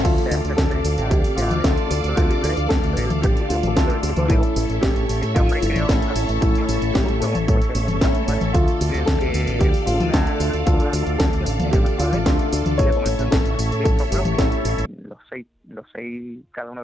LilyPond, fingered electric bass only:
\new Staff \with { instrumentName = "Fingered electric bass" } { \clef bass \time 4/4 \key d \minor \tempo 4 = 113 d,16 r16 d,16 d,16 d,16 d,16 d,16 a,,16 d,16 r16 a,,16 d,16 d,16 r16 d,16 d,16 | d,16 r16 d,16 d,16 d,16 d,16 a,,16 d,16 a,,16 r16 d,16 a,,16 d,16 r16 d,16 d,16 | a,,16 r16 a,,16 a,,16 a,,16 a,,16 a,,16 a,16 a,,16 r16 g,,16 a,,16 a,,16 r16 a,,16 a,,16 | a,,16 r16 a,,16 a,,16 a,,16 a,,16 a,16 a,,16 a,16 r16 a,,16 g,,16 a,,16 r16 a,,16 a,,16 |
d,16 r16 d,16 d,16 d,16 d,16 d,16 a,,16 d,16 r16 a,,16 d,16 d,16 r16 d,16 d,16 | d,16 r16 d,16 d,16 d,16 d,16 a,,16 d,16 a,,16 r16 d,16 a,,16 d,16 r16 d,16 d,16 | a,,16 r16 a,,16 a,,16 a,,16 a,,16 a,,16 a,16 a,,16 r16 g,,16 a,,16 a,,16 r16 a,,16 a,,16 | }